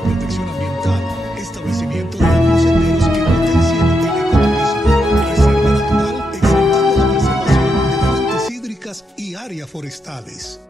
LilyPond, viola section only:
\new Staff \with { instrumentName = "Viola section" } { \clef bass \time 4/4 \key fis \mixolydian \tempo 4 = 114 << { r1 | e'1~ | e'1 | e'1 | } \\ { ais8 fis'8 cis'8 ais8 r4 ais8 fis'8 | e8 r8 gis8 e8 e8 e8 gis8 r8 | cis8 r8 gis8 e8 cis8 e8 gis8 r8 | e8 r8 c'8 g8 e8 g8 c'8 r8 | } >> }